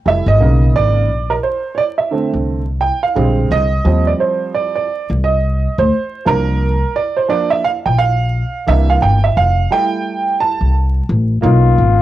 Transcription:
0.05 0.22 F1 medium
0.05 0.36 G3 soft
0.05 0.37 A3 soft
0.05 0.37 E4 medium
0.05 0.26 E5 loud
0.26 0.40 G1 medium
0.26 0.72 D#5 loud
0.40 0.75 B1 medium
0.40 1.06 C#3 medium
0.40 1.05 D#3 medium
0.40 1.06 A#3 medium
0.75 1.09 G#1 medium
0.75 1.32 D5 loud
1.09 1.37 A#1 medium
1.30 1.35 A#4 medium
1.43 1.75 C5 medium
1.75 1.78 C#5 medium
1.75 1.83 D5 medium
1.98 2.31 E5 medium
2.11 2.60 D3 medium
2.11 2.61 A3 medium
2.11 2.61 C4 medium
2.33 2.89 C2 medium
2.81 3.01 G5 medium
3.03 3.52 F5 medium
3.15 3.44 A#1 loud
3.15 3.64 D3 medium
3.15 3.64 G3 medium
3.15 3.65 G#3 medium
3.15 3.65 C4 medium
3.51 3.78 C2 medium
3.51 4.08 D#5 loud
3.84 4.13 D#2 loud
3.84 4.84 F3 medium
3.84 4.85 G3 medium
3.84 4.85 C4 medium
4.07 4.12 D5 medium
4.20 4.52 C5 medium
4.54 4.74 D5 medium
4.76 5.07 D5 medium
5.10 5.65 C2 medium
5.24 5.80 D#5 medium
5.78 5.89 D2 loud
5.78 6.28 C5 medium
6.25 6.82 C2 medium
6.25 6.75 F3 medium
6.25 6.75 A#3 medium
6.25 6.75 D4 medium
6.25 6.98 A#4 loud
6.96 7.17 D5 medium
7.16 7.30 C5 medium
7.28 7.60 F3 medium
7.28 7.60 A#3 soft
7.28 7.60 D4 medium
7.28 7.51 D5 loud
7.50 7.63 E5 loud
7.64 7.69 F5 loud
7.86 8.41 A#1 medium
7.86 7.99 G5 medium
7.98 8.63 F5 loud
8.66 8.95 C2 loud
8.66 9.16 E3 medium
8.66 9.16 A#3 medium
8.66 9.16 D4 medium
8.66 8.90 E5 loud
8.90 9.03 F5 loud
9.02 9.30 G1 medium
9.02 9.22 G5 loud
9.24 9.37 E5 medium
9.37 9.64 F1 medium
9.37 9.72 F5 loud
9.70 10.70 G3 medium
9.70 10.71 A3 medium
9.70 10.71 E4 medium
9.70 10.36 G5 loud
10.40 10.72 A5 loud
10.61 10.99 C2 medium
11.09 11.37 A1 loud
11.42 11.71 B1 loud
11.42 12.01 A#3 medium
11.42 12.01 C#4 medium
11.42 12.01 D#4 medium
11.42 12.01 F4 medium
11.78 12.01 G#1 medium

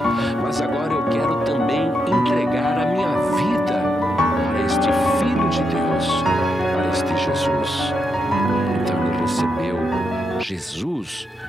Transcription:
0.04 1.05 A#2 medium
0.04 0.32 C#6 medium
0.18 0.38 C#4 soft
0.18 0.49 C#5 soft
0.38 0.66 F#4 soft
0.43 0.64 C#4 soft
0.55 0.69 D4 soft
0.55 0.83 F#5 medium
0.68 0.89 C#4 soft
0.68 1.00 C#5 soft
0.90 1.15 C#4 soft
0.90 1.18 C#6 medium
1.07 2.08 A#2 medium
1.07 1.35 C#5 soft
1.19 1.41 A#3 soft
1.24 1.53 C#6 soft
1.41 1.70 C#5 soft
1.46 1.67 C#4 soft
1.60 1.73 D4 soft
1.60 1.88 F#5 soft
1.73 1.94 C#4 soft
1.77 2.05 C#5 soft
1.95 2.12 C#6 medium
2.00 2.12 C#4 soft
2.12 3.12 B2 medium
2.12 2.40 B5 medium
2.25 2.45 D4 soft
2.29 2.57 D5 medium
2.47 2.74 F#4 soft
2.51 2.71 D4 soft
2.64 2.91 F#5 medium
2.76 2.97 D4 soft
2.76 3.08 D5 medium
2.98 3.26 B5 medium
3.03 3.23 D4 soft
3.15 3.36 F#3 soft
3.15 3.43 D5 medium
3.28 3.49 D4 soft
3.33 3.61 B5 medium
3.50 3.78 D5 soft
3.55 3.75 D4 medium
3.66 3.95 F#5 medium
3.79 4.01 D4 soft
3.84 4.12 D5 medium
4.02 4.19 B5 medium
4.06 4.19 D4 medium
4.18 5.18 E2 medium
4.18 4.46 C#6 medium
4.32 4.53 C#4 soft
4.37 4.64 C#5 medium
4.54 4.81 G4 medium
4.59 4.79 C#4 soft
4.70 4.83 D4 soft
4.70 4.98 G5 medium
4.84 5.04 C#4 medium
4.88 5.15 C#5 medium
5.06 5.30 C#4 soft
5.06 5.32 C#6 medium
5.22 6.23 E2 medium
5.22 5.49 C#5 medium
5.35 5.55 E3 soft
5.35 5.66 C#6 medium
5.56 5.84 C#5 soft
5.60 5.81 C#4 soft
5.74 5.87 D4 soft
5.74 6.02 G5 medium
5.87 6.08 C#4 soft
5.87 6.19 C#5 medium
6.09 6.26 C#4 soft
6.09 6.26 C#6 medium
6.26 7.25 F#2 medium
6.26 6.53 A#5 medium
6.38 6.59 C#4 soft
6.38 6.70 C#5 medium
6.59 6.87 F#4 medium
6.64 6.85 C#4 soft
6.76 6.90 D4 soft
6.76 7.04 F#5 medium
6.90 7.10 C#4 soft
6.90 7.21 C#5 medium
7.10 7.38 A#5 medium
7.15 7.36 C#4 soft
7.28 7.49 C#3 soft
7.28 7.55 C#5 medium
7.41 7.62 C#4 soft
7.41 7.73 A#5 soft
7.62 7.87 C#4 soft
7.62 7.90 C#5 medium
7.79 7.92 D4 soft
7.79 8.07 F#5 soft
7.92 8.13 C#4 soft
7.96 8.25 C#5 soft
8.14 8.32 A#5 medium
8.19 8.32 C#4 soft
8.31 9.34 G2 medium
8.31 8.60 B5 medium
8.45 8.67 B3 soft
8.49 8.78 B4 soft
8.67 8.95 F#4 soft
8.72 8.93 B3 soft
8.85 8.98 C#4 soft
8.85 9.13 F#5 medium
8.98 9.19 B3 soft
8.98 9.30 B4 soft
9.20 9.38 B3 soft
9.20 9.37 B5 soft
9.38 9.90 E2 medium
9.38 9.67 B5 medium
9.52 9.73 B3 soft
9.57 9.85 C#5 soft
9.75 9.92 B3 soft
9.75 9.92 G4 soft
9.92 10.43 F#2 soft
9.92 10.21 A#5 medium
10.05 10.28 A#3 soft
10.11 10.40 E5 soft
10.30 10.43 F#4 soft
10.35 10.43 A#3 soft

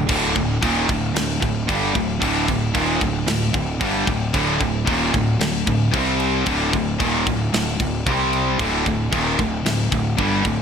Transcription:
0.09 0.34 D1 medium
0.09 0.35 D2 medium
0.09 0.35 A2 loud
0.09 0.36 D3 loud
0.09 kick loud
0.09 crash loud
0.09 crash medium
0.35 0.61 D1 medium
0.35 0.57 D2 medium
0.35 0.57 A2 medium
0.35 kick loud
0.35 crash medium
0.62 0.87 D#1 loud
0.62 0.88 D#2 loud
0.62 0.88 A#2 loud
0.62 0.88 D#3 loud
0.62 kick loud
0.62 crash medium
0.88 1.14 D1 medium
0.88 1.10 D2 medium
0.88 1.10 A2 medium
0.88 kick medium
0.88 crash medium
1.15 1.40 D1 medium
1.15 1.37 D2 medium
1.15 1.38 A2 medium
1.15 snare loud
1.15 crash medium
1.42 1.67 D1 medium
1.42 1.63 D2 medium
1.42 1.63 A2 medium
1.42 kick loud
1.42 crash medium
1.68 1.94 G1 loud
1.68 1.94 G2 medium
1.68 1.94 D3 medium
1.68 1.94 G3 loud
1.68 kick loud
1.68 crash medium
1.94 2.20 D1 medium
1.94 2.16 D2 medium
1.94 2.16 A2 medium
1.94 kick medium
1.94 crash medium
2.21 2.46 D1 medium
2.21 2.47 D2 loud
2.21 2.47 A2 loud
2.21 2.47 D3 loud
2.21 kick loud
2.21 crash medium
2.48 2.73 D1 medium
2.48 2.70 D2 medium
2.48 2.70 A2 medium
2.48 kick medium
2.48 crash medium
2.74 2.99 D#1 medium
2.74 3.00 D#2 loud
2.74 3.00 A#2 loud
2.74 3.00 D#3 loud
2.74 kick loud
2.74 crash loud
3.01 3.26 D1 medium
3.01 3.22 D2 medium
3.01 3.22 A2 medium
3.01 kick medium
3.01 crash medium
3.27 3.52 D1 medium
3.27 3.49 D2 medium
3.27 3.49 A2 medium
3.27 snare loud
3.27 crash medium
3.54 3.79 D1 medium
3.54 3.76 D2 medium
3.54 3.76 A2 medium
3.54 kick loud
3.54 crash medium
3.81 4.06 G1 loud
3.81 4.06 G2 loud
3.81 4.06 D3 loud
3.81 4.07 G3 loud
3.81 kick loud
3.81 crash medium
4.06 4.32 D1 medium
4.06 4.28 D2 medium
4.06 4.28 A2 medium
4.06 kick medium
4.06 crash medium
4.34 4.59 D1 medium
4.34 4.59 D2 medium
4.34 4.59 A2 loud
4.34 4.60 D3 loud
4.34 kick loud
4.34 crash medium
4.60 4.85 D1 medium
4.60 4.82 D2 medium
4.60 4.82 A2 medium
4.60 kick loud
4.60 crash medium
4.86 5.12 D#1 medium
4.86 5.13 D#2 loud
4.86 5.12 A#2 loud
4.86 5.12 D#3 loud
4.86 kick loud
4.86 crash medium
5.13 5.39 D1 medium
5.13 5.35 D2 medium
5.13 5.35 A2 medium
5.13 kick medium
5.13 crash medium
5.39 5.64 D1 medium
5.39 5.61 D2 medium
5.39 5.61 A2 medium
5.39 snare loud
5.39 crash medium
5.66 5.92 D1 medium
5.66 5.88 D2 medium
5.66 5.88 A2 medium
5.66 kick loud
5.66 crash medium
5.92 6.43 C2 loud
5.92 6.45 C3 medium
5.92 6.45 G3 loud
5.92 6.46 C4 loud
5.92 kick loud
5.92 crash medium
6.20 crash medium
6.46 6.71 D1 loud
6.46 6.72 D2 loud
6.46 6.72 A2 loud
6.46 6.72 D3 loud
6.46 kick loud
6.46 crash loud
6.73 6.98 D1 medium
6.73 6.94 D2 medium
6.73 6.94 A2 medium
6.73 kick loud
6.73 crash medium
6.99 7.24 D#1 loud
6.99 7.25 D#2 loud
6.99 7.26 A#2 loud
6.99 7.26 D#3 loud
6.99 kick loud
6.99 crash medium
7.27 7.51 D1 medium
7.27 7.48 D2 medium
7.27 7.48 A2 medium
7.27 kick medium
7.27 crash medium
7.53 7.78 D1 medium
7.53 7.74 D2 medium
7.53 7.74 A2 medium
7.53 snare loud
7.53 crash medium
7.80 8.04 D1 medium
7.80 8.01 D2 medium
7.80 8.01 A2 medium
7.80 kick loud
7.80 crash medium
8.06 8.55 C2 loud
8.06 8.59 C3 medium
8.06 8.59 G3 loud
8.06 8.59 C4 medium
8.06 kick loud
8.06 crash medium
8.33 crash medium
8.59 8.84 D1 medium
8.59 8.85 D2 medium
8.59 8.85 A2 loud
8.59 8.85 D3 loud
8.59 kick loud
8.59 crash medium
8.86 9.11 D1 medium
8.86 9.08 D2 medium
8.86 9.08 A2 medium
8.86 kick medium
8.86 crash medium
9.12 9.37 D#1 medium
9.12 9.38 D#2 loud
9.12 9.38 A#2 loud
9.12 9.38 D#3 loud
9.12 kick loud
9.12 crash medium
9.39 9.64 D1 medium
9.39 9.60 D2 medium
9.39 9.60 A2 medium
9.39 kick medium
9.39 crash medium
9.66 9.90 D1 medium
9.66 9.87 D2 medium
9.66 9.87 A2 medium
9.66 snare loud
9.66 crash medium
9.92 10.17 D1 medium
9.92 10.14 D2 medium
9.92 10.14 A2 medium
9.92 kick medium
9.92 crash medium
10.18 10.43 G1 loud
10.18 10.44 G2 medium
10.18 10.44 D3 loud
10.18 10.44 G3 loud
10.18 kick loud
10.18 crash medium
10.45 10.61 D1 medium
10.45 10.61 D2 medium
10.45 10.61 A2 medium
10.45 kick medium
10.45 crash medium

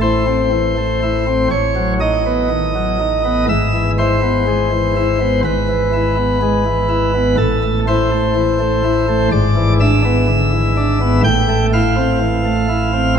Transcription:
0.00 1.48 A1 medium
0.00 1.48 A2 medium
0.00 0.24 E4 soft
0.00 1.48 C5 medium
0.27 0.49 C4 soft
0.52 0.74 E3 soft
0.77 1.00 A3 soft
1.03 1.25 E4 soft
1.27 1.48 C4 soft
1.51 3.45 A1 medium
1.51 3.45 A2 medium
1.51 1.93 C#5 medium
1.76 1.98 F#3 soft
2.00 2.23 D#4 soft
2.00 3.45 D#5 medium
2.26 2.48 B3 soft
2.50 2.72 D#3 medium
2.75 2.97 F#3 soft
3.00 3.22 D#4 medium
3.25 3.46 B3 soft
3.49 5.43 G#1 medium
3.49 5.43 G#2 medium
3.49 3.91 E5 loud
3.74 3.96 E3 soft
3.98 4.20 E4 medium
3.98 5.41 C5 medium
4.22 4.44 B3 soft
4.47 4.69 G#3 soft
4.72 4.94 E3 soft
4.96 5.18 E4 medium
5.21 5.42 B3 soft
5.45 7.35 G#1 medium
5.45 7.35 G#2 soft
5.45 7.35 B4 medium
5.69 5.90 E3 soft
5.93 6.15 E4 soft
6.17 6.39 B3 soft
6.42 6.64 G#3 soft
6.66 6.88 E3 soft
6.89 7.12 E4 medium
7.14 7.35 B3 soft
7.37 9.28 A1 medium
7.37 9.28 A2 medium
7.37 7.80 A4 loud
7.63 7.85 A3 soft
7.88 8.09 E4 medium
7.88 9.29 C5 loud
8.11 8.33 A3 soft
8.36 8.57 E3 soft
8.60 8.82 A3 soft
8.84 9.06 E4 medium
9.08 9.29 A3 soft
9.32 11.21 G#1 medium
9.32 11.21 G#2 medium
9.32 9.73 D5 loud
9.56 9.78 E3 medium
9.80 10.02 D4 medium
9.80 11.21 E5 loud
10.05 10.26 B3 soft
10.27 10.50 D3 medium
10.53 10.74 E3 medium
10.77 10.98 D4 medium
11.01 11.21 B3 medium
11.24 13.18 A1 medium
11.24 13.18 A2 medium
11.24 11.66 G5 loud
11.49 11.70 A3 medium
11.73 11.95 E4 medium
11.73 13.14 F5 loud
11.96 12.18 C4 medium
12.21 12.43 E3 soft
12.45 12.67 A3 soft
12.69 12.91 E4 medium
12.93 13.15 C4 soft

